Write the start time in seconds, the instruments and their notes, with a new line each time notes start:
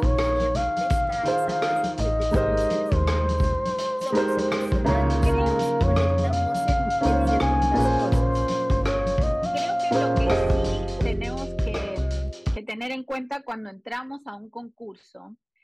Already playing: grand piano D#3 D#4 F4 G#4 C#5 G5 C6
0.03 fm bass A#1, flugelhorn C#5, kick, closed hi-hat
0.17 cross-stick, closed hi-hat, muted conga
0.39 closed hi-hat, high conga
0.55 flugelhorn F5, cross-stick, closed hi-hat, low conga
0.76 closed hi-hat, high conga
0.90 kick, closed hi-hat
1.12 closed hi-hat, muted conga
1.23 grand piano D#3 D#4 F4 G#4, closed hi-hat
1.28 grand piano C5
1.47 flugelhorn F5, closed hi-hat, high conga
1.62 cross-stick, closed hi-hat
1.83 closed hi-hat, high conga
1.95 fm bass A1, flugelhorn F5, closed hi-hat, low conga
2.00 flugelhorn D#5
2.21 closed hi-hat
2.31 fm bass G#1, grand piano G#3 D#4 G4 A#4, kick, closed hi-hat, muted conga
2.35 grand piano C5, flugelhorn D#5
2.57 closed hi-hat
2.70 closed hi-hat, high conga
2.92 fm bass D#2, flugelhorn C5, kick, closed hi-hat
3.07 cross-stick, closed hi-hat
3.29 closed hi-hat, muted conga, high conga
3.40 kick, closed hi-hat, low conga
3.65 closed hi-hat, high conga
3.78 closed hi-hat, muted conga
4.01 closed hi-hat, muted conga
4.12 grand piano G#3 D#4 G4 A#4, closed hi-hat
4.17 grand piano C5
4.37 closed hi-hat, high conga
4.51 cross-stick, closed hi-hat, muted conga
4.72 kick, closed hi-hat, muted conga, high conga
4.85 fm bass C#2, grand piano C#3 A#3 D#4 E4, closed hi-hat, low conga
4.89 grand piano C#5
4.95 grand piano F4
5.10 closed hi-hat
5.23 flugelhorn A#4, kick, closed hi-hat, muted conga
5.46 closed hi-hat, muted conga
5.59 closed hi-hat, high conga
5.81 fm bass F2, flugelhorn C#5, kick, closed hi-hat
5.95 cross-stick, closed hi-hat, muted conga
6.18 closed hi-hat, muted conga, high conga
6.28 flugelhorn E5
6.32 flugelhorn F5, closed hi-hat, low conga
6.54 closed hi-hat, high conga
6.68 kick, closed hi-hat
6.90 closed hi-hat
7.01 grand piano A#3 C#4 D#4 F4, closed hi-hat
7.05 fm bass C#2, grand piano C5
7.12 grand piano C#5
7.25 flugelhorn F5, closed hi-hat, high conga
7.40 fm bass C2, flugelhorn G#5, cross-stick, closed hi-hat
7.62 closed hi-hat, muted conga, high conga
7.74 fm bass A#1, grand piano A#2 A#3 C#4 G#4, open hi-hat, low conga
7.78 grand piano B4
7.85 grand piano C5
7.99 closed hi-hat
8.12 fm bass A#1, flugelhorn C5, kick, closed hi-hat, muted conga, low conga
8.35 closed hi-hat, muted conga
8.48 closed hi-hat, high conga
8.70 fm bass G1, kick, closed hi-hat
8.84 flugelhorn C#5, cross-stick, closed hi-hat, muted conga
9.06 closed hi-hat, muted conga, high conga
9.18 kick, closed hi-hat, low conga
9.23 flugelhorn D#5
9.43 flugelhorn F5, closed hi-hat, high conga
9.57 closed hi-hat
9.79 closed hi-hat
9.90 grand piano A#2 A#3 C#4 G#4, closed hi-hat
9.95 grand piano C5
10.14 kick, closed hi-hat, high conga
10.26 fm bass F1, grand piano F3 C4 G4 G#4, cross-stick, closed hi-hat
10.31 grand piano D#5
10.50 kick, closed hi-hat, high conga
10.64 fm bass F#1, closed hi-hat, low conga
10.88 closed hi-hat
10.99 fm bass F1, grand piano F3 C4 G4 G#4, flugelhorn D#5, kick, closed hi-hat
11.04 grand piano D#5
11.23 closed hi-hat
11.37 closed hi-hat
11.59 kick, closed hi-hat
11.74 fm bass C2, cross-stick, closed hi-hat
11.96 fm bass C2, closed hi-hat
12.10 closed hi-hat
12.32 closed hi-hat
12.45 kick, closed hi-hat